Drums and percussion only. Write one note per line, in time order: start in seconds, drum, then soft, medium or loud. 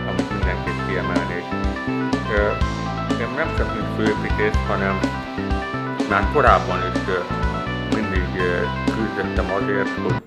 0.18 snare loud
0.18 open hi-hat medium
0.43 kick loud
0.67 open hi-hat medium
1.15 snare loud
1.15 open hi-hat medium
1.64 kick medium
1.64 open hi-hat medium
2.12 snare loud
2.12 open hi-hat medium
2.25 snare soft
2.37 kick medium
2.61 kick loud
2.61 crash loud
3.10 snare loud
3.10 open hi-hat medium
3.48 snare soft
3.58 kick medium
3.58 open hi-hat medium
4.06 snare loud
4.06 open hi-hat medium
4.30 kick medium
4.54 kick loud
4.54 open hi-hat medium
5.03 snare loud
5.03 open hi-hat medium
5.51 kick medium
5.51 open hi-hat medium
5.99 snare loud
5.99 open hi-hat medium
6.12 snare soft
6.23 kick medium
6.47 kick loud
6.47 crash loud
6.95 snare loud
6.95 open hi-hat medium
7.32 snare soft
7.43 kick medium
7.43 open hi-hat medium
7.92 snare loud
7.92 open hi-hat medium
8.04 snare soft
8.16 kick loud
8.39 open hi-hat medium
8.87 snare loud
8.87 open hi-hat medium
9.37 kick medium
9.37 open hi-hat medium
9.86 snare medium
10.09 mid tom medium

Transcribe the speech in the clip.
amit mindenképp kiemelnék. Én nem csak mint főépítész, hanem már korábban is mindig küzdöttem azért, hogy